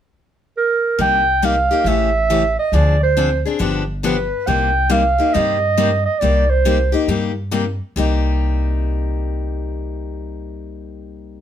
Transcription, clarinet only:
0.57 0.97 A#4 medium
1.01 1.47 G5 loud
1.45 1.89 F5 medium
1.88 2.59 E5 loud
2.59 2.76 D#5 medium
2.75 3.02 D5 medium
3.03 3.43 C5 medium
4.05 4.49 B4 medium
4.48 4.93 G5 loud
4.91 5.35 F5 medium
5.33 6.05 D#5 loud
6.05 6.21 D#5 medium
6.19 6.51 D5 medium
6.50 6.93 C5 medium

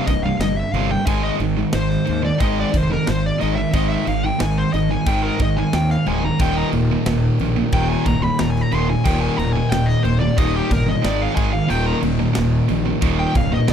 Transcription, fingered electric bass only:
0.08 0.30 C1 medium
0.39 0.62 G1 medium
0.73 0.95 G1 loud
1.07 1.29 G#1 loud
1.40 1.62 G#1 medium
1.74 1.96 G#1 medium
2.09 2.31 D#2 medium
2.41 2.63 G#1 loud
2.74 2.96 F1 medium
3.08 3.30 G#1 medium
3.42 3.64 G#1 medium
3.74 3.96 G#1 loud
4.07 4.29 G#1 medium
4.41 4.63 G#1 medium
4.74 4.96 G#1 medium
5.07 5.29 G#1 medium
5.40 5.62 G#1 medium
5.73 5.95 D#2 medium
6.07 6.29 D1 medium
6.40 6.62 D#1 medium
6.73 6.95 D#1 medium
7.06 7.28 D#1 medium
7.40 7.62 A#1 medium
7.73 7.95 D#1 medium
8.06 8.28 C1 medium
8.41 8.62 D#1 medium
8.73 8.95 D#1 medium
9.06 9.28 D#1 loud
9.39 9.61 D#1 loud
9.71 9.94 D#1 medium
10.05 10.27 D#1 medium
10.38 10.60 D#1 medium
10.71 10.93 G1 medium
11.04 11.26 G#1 medium
11.37 11.59 G#1 medium
11.70 11.92 D#1 medium
12.03 12.25 D#1 medium
12.38 12.59 D#1 loud
12.70 12.92 A#1 medium
13.03 13.25 D#1 loud
13.35 13.57 C1 medium
13.69 13.73 D#1 medium

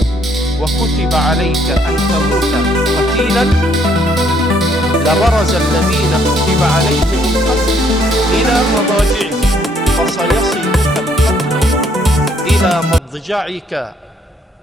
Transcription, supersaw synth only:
1.76 1.84 E5 medium
1.87 1.95 G4 medium
1.98 2.06 G4 medium
2.09 2.17 C5 medium
2.20 2.28 G4 medium
2.31 2.39 B4 medium
2.42 2.50 G4 medium
2.53 2.61 G4 medium
2.64 2.72 G4 medium
2.75 2.83 B4 medium
2.86 2.94 G4 medium
2.97 3.05 G4 medium
3.08 3.16 G4 medium
3.19 3.27 B4 medium
3.30 3.38 G4 medium
3.41 3.49 G4 medium
3.51 3.60 G5 loud
3.63 3.71 B4 medium
3.73 3.82 B4 medium
3.84 3.92 E5 medium
3.95 4.03 B4 medium
4.06 4.14 E5 medium
4.17 4.25 B4 medium
4.28 4.36 B4 medium
4.39 4.47 B4 medium
4.50 4.58 D5 medium
4.61 4.69 B4 medium
4.72 4.80 B4 medium
4.83 4.91 B4 medium
4.94 5.02 D5 medium
5.05 5.13 B4 medium
5.16 5.24 B4 medium
5.27 5.35 F#5 medium
5.38 5.46 A4 medium
5.49 5.57 A4 medium
5.59 5.68 D5 medium
5.70 5.79 A4 medium
5.82 5.90 D5 medium
5.92 6.01 A4 medium
6.03 6.11 A4 medium
6.14 6.22 A4 medium
6.25 6.33 B4 medium
6.36 6.44 A4 medium
6.47 6.55 A4 medium
6.58 6.66 A4 medium
6.69 6.77 B4 medium
6.80 6.88 A4 medium
6.91 6.99 A4 medium
7.02 7.10 E5 medium
7.13 7.21 A4 medium
7.24 7.32 A4 medium
7.35 7.43 C5 medium
7.46 7.54 A4 medium
7.57 7.65 C5 loud
7.68 7.76 A4 medium
7.79 7.87 A4 medium
7.90 7.98 A4 medium
8.00 8.08 E5 medium
8.11 8.19 A4 medium
8.22 8.30 A4 medium
8.33 8.41 A4 medium
8.44 8.52 F#5 medium
8.55 8.63 A4 medium
8.66 8.74 A4 medium
8.77 8.85 D5 medium
8.88 8.96 G4 medium
8.99 9.07 G4 medium
9.10 9.18 B4 medium
9.21 9.29 G4 medium
9.32 9.40 B4 loud
9.43 9.51 G4 medium
9.54 9.62 G4 medium
9.65 9.73 G4 medium
9.76 9.84 A4 medium
9.86 9.95 G4 medium
9.97 10.06 G4 medium
10.08 10.16 G4 medium
10.19 10.27 A4 loud
10.30 10.38 G4 medium
10.41 10.49 G4 medium
10.52 10.60 F#5 medium
10.63 10.71 A4 medium
10.74 10.82 A4 medium
10.85 10.93 D5 medium
10.96 11.04 A4 medium
11.07 11.15 D5 medium
11.18 11.26 A4 medium
11.29 11.37 A4 medium
11.40 11.48 A4 medium
11.51 11.59 B4 medium
11.62 11.70 A4 medium
11.73 11.81 A4 medium
11.83 11.92 A4 medium
11.94 12.03 B4 medium
12.05 12.13 A4 medium
12.16 12.24 A4 medium
12.27 12.35 G5 loud
12.38 12.46 B4 medium
12.49 12.57 B4 medium
12.60 12.68 E5 medium
12.71 12.79 B4 medium
12.82 12.90 E5 loud
12.93 12.98 B4 medium

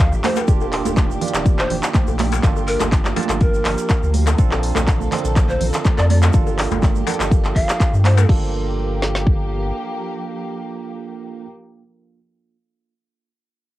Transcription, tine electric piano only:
0.00 0.46 A#3 medium
0.00 0.46 D4 medium
0.00 0.46 F4 medium
0.00 0.46 A4 medium
0.48 1.19 A#3 loud
0.48 1.19 D4 medium
0.48 1.19 F4 medium
0.48 1.19 G4 loud
1.21 2.41 A#3 medium
1.21 2.41 D4 medium
1.21 2.41 F4 medium
1.21 2.41 G4 medium
2.43 3.14 A#3 loud
2.43 3.14 D4 medium
2.43 3.14 F4 medium
2.43 3.14 A4 loud
3.16 4.36 A#3 medium
3.16 4.36 D4 medium
3.16 4.36 F4 medium
3.16 4.36 A5 medium
4.39 5.09 C4 loud
4.39 5.09 D4 medium
4.39 5.09 F4 medium
4.39 5.09 A4 loud
5.12 6.31 C4 medium
5.12 6.31 D4 medium
5.12 6.31 F4 medium
5.12 6.31 A4 medium
6.34 7.04 A#3 loud
6.34 7.04 D4 medium
6.34 7.04 F4 medium
6.34 7.04 A4 loud
7.07 8.26 A#3 medium
7.07 8.26 D4 medium
7.07 8.26 F4 medium
7.07 8.26 A4 medium
8.29 11.45 A#3 medium
8.29 11.45 D4 medium
8.29 11.45 F4 medium
8.29 11.45 A4 medium

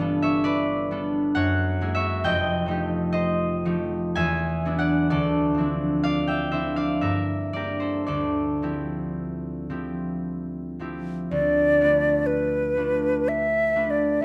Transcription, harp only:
0.00 1.41 G1 medium
0.00 1.41 G2 medium
0.00 0.90 G3 medium
0.00 0.90 B3 medium
0.00 0.90 D4 medium
0.00 1.42 G4 medium
0.00 0.91 A4 medium
0.00 0.43 D5 medium
0.00 1.41 F5 loud
0.00 1.41 G5 loud
0.22 1.35 C#5 medium
0.22 0.62 E5 loud
0.44 1.41 B4 medium
0.44 1.40 D5 loud
0.91 1.41 G3 medium
0.91 1.41 B3 medium
0.91 1.41 D4 medium
0.91 1.41 A4 medium
1.35 2.29 F#2 medium
1.35 1.95 C#5 medium
1.35 2.28 F#5 loud
1.81 2.29 G#3 medium
1.81 2.29 A#3 medium
1.81 2.29 E4 medium
1.81 2.30 G#4 medium
1.95 2.29 C#5 medium
1.95 2.28 E5 loud
2.24 4.20 F1 medium
2.24 4.21 F2 medium
2.24 3.11 D#5 medium
2.24 4.20 G5 loud
2.66 3.64 F3 medium
2.66 3.65 A3 medium
2.66 3.65 D#4 medium
2.71 3.65 G4 medium
3.13 4.20 C5 medium
3.13 4.19 D#5 loud
3.65 4.21 F3 medium
3.65 4.21 A3 medium
3.65 4.21 D#4 medium
3.65 4.21 G4 medium
4.15 5.15 E2 medium
4.15 6.27 E5 medium
4.15 5.14 G#5 loud
4.65 5.15 F#3 medium
4.65 5.15 B3 medium
4.65 5.56 D4 medium
4.65 5.57 E4 medium
4.79 5.09 D5 medium
4.79 5.14 F#5 loud
5.10 7.07 D2 medium
5.10 7.08 A4 medium
5.10 6.03 D5 loud
5.55 6.52 F3 medium
5.55 6.52 C4 medium
5.55 6.53 E4 medium
5.61 6.52 D4 medium
6.03 6.76 D5 medium
6.03 6.75 F5 loud
6.27 6.50 E5 medium
6.27 6.70 G5 loud
6.51 7.07 F3 soft
6.51 7.08 C4 soft
6.51 7.54 D4 soft
6.51 8.62 E4 medium
6.51 7.07 C5 medium
6.51 6.95 E5 loud
6.76 7.52 D5 medium
6.76 7.20 F5 loud
7.01 8.12 G2 medium
7.01 7.53 A#4 medium
7.01 10.91 E5 loud
7.53 11.36 G3 soft
7.53 8.13 A#3 soft
7.53 11.45 D4 soft
7.53 8.62 G4 medium
7.53 8.13 A#4 medium
7.53 7.99 D5 medium
7.80 8.06 A4 medium
7.80 8.27 C5 medium
8.07 11.30 D2 medium
8.07 11.98 A4 medium
8.07 11.97 D5 medium
8.62 9.69 F3 soft
8.62 9.69 C4 soft
8.62 9.69 E4 soft
8.62 9.70 G4 medium
9.70 10.79 F3 soft
9.70 10.79 C4 soft
9.70 10.79 E4 soft
9.70 10.80 G4 medium
10.79 14.24 F3 soft
10.79 11.36 C4 soft
10.79 11.36 E4 soft
10.79 11.37 G4 soft
11.31 14.21 D2 medium
11.81 12.76 A3 soft
11.81 12.76 D4 soft
11.81 12.76 F4 soft
11.81 12.77 B4 soft
12.77 13.75 A3 soft
12.77 13.75 D4 soft
12.77 13.75 F4 soft
12.77 13.75 B4 soft
13.75 14.24 A3 soft
13.75 14.24 D4 soft
13.75 14.24 F4 soft
13.75 14.24 B4 soft

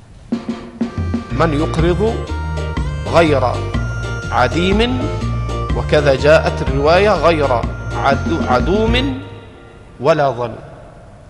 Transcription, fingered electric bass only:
1.31 1.72 A#1 loud
1.80 2.21 D2 medium
2.30 2.71 D#2 loud
2.78 3.02 D2 medium
3.07 3.24 F#1 medium
3.27 3.68 G1 loud
3.75 4.16 A#1 medium
4.25 4.66 F1 loud
4.73 4.97 G1 medium
5.02 5.19 A1 medium
5.22 5.63 A#1 loud
5.70 6.11 D2 medium
6.19 6.60 D#2 medium
6.67 7.08 D2 medium
7.16 7.57 G1 loud
7.64 8.05 A#1 medium
8.12 8.53 F1 loud
8.60 8.84 G1 medium
8.89 9.07 A#1 medium

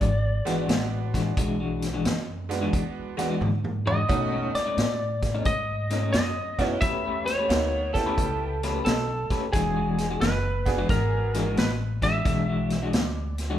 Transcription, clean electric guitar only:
0.46 0.58 E3 medium
0.46 0.57 G#3 medium
0.46 0.57 D4 medium
0.46 0.57 F#4 medium
0.58 0.77 E3 medium
0.58 0.76 G#3 medium
0.58 0.76 D4 medium
0.58 0.76 F#4 medium
1.14 1.29 E3 medium
1.14 1.29 G#3 medium
1.14 1.30 D4 medium
1.14 1.30 F#4 medium
1.38 1.60 E3 medium
1.38 1.59 G#3 medium
1.38 1.59 D4 medium
1.38 1.59 F#4 medium
1.60 1.86 E3 medium
1.60 1.86 G#3 medium
1.60 1.86 D4 medium
1.60 1.86 F#4 medium
1.94 2.12 E3 medium
1.94 2.12 G#3 medium
1.94 2.12 D4 medium
1.94 2.12 F#4 medium
2.61 2.80 E3 medium
2.61 2.80 G#3 medium
2.61 2.80 D4 medium
2.61 2.80 F#4 medium
3.18 3.29 E3 medium
3.18 3.29 G#3 medium
3.18 3.29 D4 medium
3.18 3.28 F#4 medium
3.30 3.49 E3 medium
3.30 3.48 G#3 medium
3.30 3.48 D4 medium
3.30 3.48 F#4 medium
3.86 4.01 E3 medium
3.86 4.01 G#3 medium
3.86 4.01 D4 medium
3.86 4.02 F#4 medium
4.09 4.32 B2 medium
4.09 4.31 A3 medium
4.09 4.31 C#4 medium
4.09 4.31 D#4 medium
4.32 4.58 B2 medium
4.32 4.58 A3 medium
4.32 4.58 C#4 medium
4.32 4.58 D#4 medium
4.66 4.85 B2 medium
4.66 4.85 A3 medium
4.66 4.84 C#4 medium
4.66 4.84 D#4 medium
5.34 5.53 B2 medium
5.34 5.53 A3 medium
5.34 5.53 C#4 medium
5.34 5.52 D#4 medium
5.90 6.02 B2 medium
5.90 6.02 A3 medium
5.90 6.02 C#4 medium
5.90 6.01 D#4 medium
6.02 6.21 B2 medium
6.02 6.21 A3 medium
6.02 6.21 C#4 medium
6.02 6.20 D#4 medium
6.59 6.74 B2 medium
6.59 6.74 A3 medium
6.59 6.74 C#4 medium
6.59 6.74 D#4 medium
6.82 7.04 A3 medium
6.82 7.04 C#4 medium
6.82 7.04 G4 medium
6.82 7.04 B4 loud
7.05 7.31 A3 medium
7.05 7.31 C#4 medium
7.05 7.31 G4 medium
7.05 7.31 B4 medium
7.38 7.57 A3 medium
7.38 7.57 C#4 medium
7.38 7.57 G4 medium
7.38 7.56 B4 medium
8.06 8.25 A3 medium
8.06 8.25 C#4 medium
8.06 8.25 G4 medium
8.06 8.25 B4 medium
8.64 8.74 A3 medium
8.64 8.74 C#4 medium
8.64 8.74 G4 medium
8.64 8.73 B4 loud
8.74 8.93 A3 medium
8.74 8.93 C#4 medium
8.74 8.93 G4 medium
8.74 8.93 B4 medium
9.31 9.46 A3 medium
9.31 9.46 C#4 medium
9.31 9.46 G4 medium
9.31 9.46 B4 medium
9.54 9.76 E3 medium
9.54 9.76 G#3 medium
9.54 9.75 D4 medium
9.54 9.75 F#4 medium
9.76 10.03 E3 medium
9.76 10.03 G#3 medium
9.76 10.02 D4 medium
9.76 10.02 F#4 medium
10.10 10.29 E3 medium
10.10 10.29 G#3 medium
10.10 10.29 D4 medium
10.10 10.29 F#4 medium
10.78 10.97 E3 medium
10.78 10.97 G#3 medium
10.78 10.97 D4 medium
10.78 10.97 F#4 medium
11.34 11.46 E3 medium
11.34 11.45 G#3 medium
11.34 11.45 D4 medium
11.34 11.45 F#4 loud
11.46 11.65 E3 medium
11.46 11.65 G#3 medium
11.46 11.65 D4 medium
11.46 11.64 F#4 medium
12.02 12.17 E3 medium
12.02 12.18 G#3 medium
12.02 12.18 D4 medium
12.02 12.18 F#4 medium
12.25 12.48 E3 medium
12.25 12.47 G#3 medium
12.25 12.47 D4 medium
12.25 12.46 F#4 medium
12.47 12.75 E3 medium
12.47 12.74 G#3 medium
12.47 12.74 D4 medium
12.47 12.74 F#4 medium
12.83 13.01 E3 medium
12.83 13.01 G#3 medium
12.83 13.01 D4 medium
12.83 13.01 F#4 medium
13.50 13.58 E3 medium
13.50 13.58 G#3 medium
13.50 13.58 D4 medium
13.50 13.58 F#4 medium

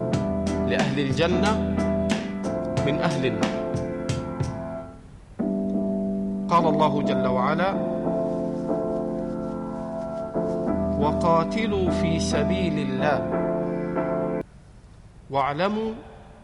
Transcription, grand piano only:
0.00 0.10 D2 medium
0.00 0.11 F3 medium
0.00 0.11 A3 medium
0.00 0.11 C4 medium
0.00 0.11 E4 medium
0.12 0.43 G3 medium
0.12 0.43 B3 medium
0.12 0.44 D4 medium
0.12 0.44 E4 loud
0.46 1.24 G3 loud
0.46 1.24 B3 medium
0.46 1.24 D4 medium
0.46 1.25 E4 loud
1.31 1.74 G3 medium
1.31 1.75 B3 medium
1.31 1.75 D4 medium
1.31 1.75 E4 loud
1.76 2.39 G3 medium
1.76 2.39 B3 medium
1.76 2.39 D4 medium
1.76 2.39 E4 loud
2.43 2.74 D2 medium
2.43 2.75 F3 medium
2.43 2.75 A3 medium
2.43 2.75 C4 medium
2.43 2.75 E4 medium
2.77 3.38 D2 medium
2.77 3.39 F3 medium
2.77 3.39 A3 medium
2.77 3.39 C4 medium
2.77 3.39 E4 loud
3.41 4.74 D2 medium
3.41 4.74 F3 medium
3.41 4.74 A3 medium
3.41 4.74 C4 medium
3.41 4.75 E4 loud
5.39 5.71 G3 medium
5.39 5.71 B3 medium
5.39 5.71 D4 medium
5.39 5.71 E4 medium
5.73 6.51 G3 medium
5.73 6.51 B3 medium
5.73 6.52 D4 medium
5.73 6.52 E4 medium
6.58 7.02 G3 medium
6.58 7.02 B3 medium
6.58 7.03 D4 medium
6.58 7.03 E4 medium
7.03 7.66 G3 medium
7.03 7.66 B3 medium
7.03 7.67 D4 medium
7.03 7.67 E4 loud
7.71 8.02 D2 medium
7.71 8.02 F3 medium
7.71 8.02 A3 medium
7.71 8.03 C4 medium
7.71 8.03 E4 medium
8.04 8.66 D2 medium
8.04 8.66 F3 medium
8.04 8.66 A3 medium
8.04 8.67 C4 medium
8.04 8.67 E4 loud
8.68 10.23 D2 medium
8.68 10.23 F3 medium
8.68 10.24 A3 medium
8.68 10.24 C4 medium
8.68 10.24 E4 loud
10.34 10.65 D2 medium
10.34 10.66 F3 medium
10.34 10.66 A3 medium
10.34 10.66 C4 medium
10.34 10.66 E4 medium
10.66 10.98 G3 medium
10.66 10.98 B3 medium
10.66 10.99 D4 medium
10.66 10.99 E4 loud
11.01 11.79 G3 medium
11.01 11.79 B3 medium
11.01 11.79 D4 medium
11.01 11.79 E4 loud
11.86 12.29 G3 medium
11.86 12.30 B3 medium
11.86 12.30 D4 medium
11.86 12.30 E4 loud
12.31 12.94 G3 medium
12.31 12.94 B3 medium
12.31 12.94 D4 medium
12.31 12.94 E4 loud
12.98 13.29 D2 medium
12.98 13.30 F3 medium
12.98 13.30 A3 medium
12.98 13.30 C4 medium
12.98 13.30 E4 medium
13.32 13.93 D2 medium
13.32 13.94 F3 medium
13.32 13.94 A3 medium
13.32 13.94 C4 medium
13.32 13.94 E4 loud
13.96 14.41 D2 medium
13.96 14.41 F3 medium
13.96 14.41 A3 medium
13.96 14.41 C4 medium
13.96 14.41 E4 loud

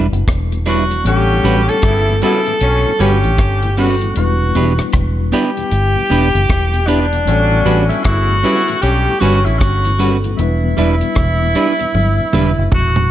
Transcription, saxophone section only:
1.05 1.79 G2 medium
1.05 1.79 G3 medium
1.05 1.79 C#4 loud
1.84 2.15 C#3 medium
1.84 2.15 B3 medium
1.84 2.15 E4 medium
2.23 2.54 C#3 medium
2.23 2.54 B3 medium
2.23 2.54 E4 loud
2.61 2.92 G2 medium
2.61 2.92 F#3 medium
2.61 2.92 C#4 loud
2.99 3.73 G2 medium
2.99 3.73 G3 medium
2.99 3.73 C#4 medium
7.27 8.01 G2 medium
7.27 8.01 F#3 medium
7.27 8.01 C#4 loud
8.05 8.36 C#3 medium
8.05 8.36 B3 medium
8.05 8.36 E4 medium
8.44 8.75 C#3 medium
8.44 8.75 B3 medium
8.44 8.75 E4 loud
8.83 9.14 G2 loud
8.83 9.14 G3 loud
8.83 9.14 C#4 loud
9.21 9.96 G2 medium
9.21 9.96 F#3 medium
9.21 9.96 C#4 medium

